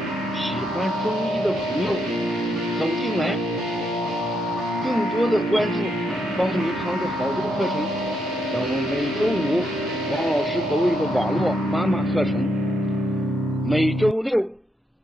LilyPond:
\new Staff \with { instrumentName = "Overdriven electric guitar" } { \clef bass \time 4/4 \key c \minor \tempo 4 = 119 <c, g, c g ees'>4 <g, c g ees'>8 <c g ees'>4. <c, g, c g ees'>8 <c g ees'>8 | <bes, f bes d' f' bes'>4 <bes d' f' bes'>8 <bes d' f' bes'>4. <bes, f bes d' f' bes'>8 <bes d' f' bes'>8 | <bes, f bes d' f' bes'>4 <bes d' f' bes'>8 <bes d' f' bes'>4. <bes, f bes d' f' bes'>8 <bes d' f' bes'>8 | <c, g, c g ees'>4 <g, c g ees'>8 <c g ees'>4. <c, g, c g ees'>8 <c g ees'>8 |
<c, g, c g ees'>4 <g, c g ees'>8 <c g ees'>4. <c, g, c g ees'>8 <c g ees'>8 | <c, g, c g ees'>1~ | <c, g, c g ees'>1 | }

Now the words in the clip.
喜欢中医的朋友走进来，更多的关注邦尼康的好多课程，像我们每周五王老师都有一个网络妈妈课程，每周六